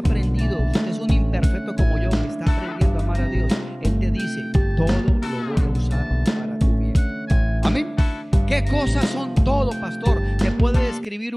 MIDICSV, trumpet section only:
0, 0, Header, 1, 2, 480
1, 0, Start_track
1, 0, Tempo, 689655
1, 38, Time_signature, 4, 2, 24, 8
1, 7689, End_track
2, 0, Start_track
2, 0, Title_t, "Trumpet section"
2, 0, Program_c, 0, 61
2, 1717, Note_on_c, 0, 64, 103
2, 1717, Note_on_c, 0, 66, 111
2, 1717, Note_on_c, 0, 69, 121
2, 1921, Note_off_c, 0, 64, 0
2, 1921, Note_off_c, 0, 69, 0
2, 1922, Note_off_c, 0, 66, 0
2, 3636, Note_on_c, 0, 64, 112
2, 3637, Note_on_c, 0, 66, 101
2, 3637, Note_on_c, 0, 69, 119
2, 3953, Note_off_c, 0, 64, 0
2, 3953, Note_off_c, 0, 66, 0
2, 3953, Note_off_c, 0, 69, 0
2, 5553, Note_on_c, 0, 64, 98
2, 5553, Note_on_c, 0, 66, 102
2, 5553, Note_on_c, 0, 69, 103
2, 5708, Note_off_c, 0, 64, 0
2, 5708, Note_off_c, 0, 66, 0
2, 5708, Note_off_c, 0, 69, 0
2, 7478, Note_on_c, 0, 62, 102
2, 7478, Note_on_c, 0, 65, 101
2, 7478, Note_on_c, 0, 69, 117
2, 7631, Note_off_c, 0, 62, 0
2, 7631, Note_off_c, 0, 65, 0
2, 7631, Note_off_c, 0, 69, 0
2, 7689, End_track
0, 0, End_of_file